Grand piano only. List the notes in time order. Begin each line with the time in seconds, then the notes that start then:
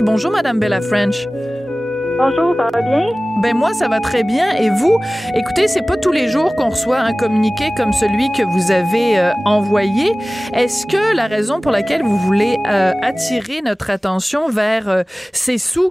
Already playing: B1 B2 F3 C#4 G#4
0.24 C#4 G#4
0.60 B1
0.97 B2
1.33 C#4 G#4
1.68 C#4 G#4
2.04 F3
2.40 C#4 G#4
2.75 A1
3.11 A2
3.46 C#4 A4
3.81 C#4 A4
4.15 F#3
4.51 C#4 A4
4.86 A1
5.23 E2
5.57 C#4 A4
5.93 C#4 A4
6.29 E3
6.67 C#4 A4
7.06 G#1
7.46 G#2
7.84 C#4 C#5
8.22 C#4 C#5
8.61 E3
8.98 C#4 C#5
9.36 G#1
9.75 D#2
10.12 C4 G#4
10.49 C4 G#4
10.87 D#3
11.27 C4 G#4
11.65 C#2
12.03 G#2
12.40 C#4 G#4
12.77 C#4 G#4
13.13 E3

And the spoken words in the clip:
Bonjour, Madame Bella French. Bonjour, ça va bien? Ben moi, ça va très bien. Et vous? Écoutez, c'est pas tous les jours qu'on reçoit un communiqué comme celui que vous avez euh, envoyé. Est-ce que la raison pour laquelle vous voulez euh, attirer notre attention vers ces sous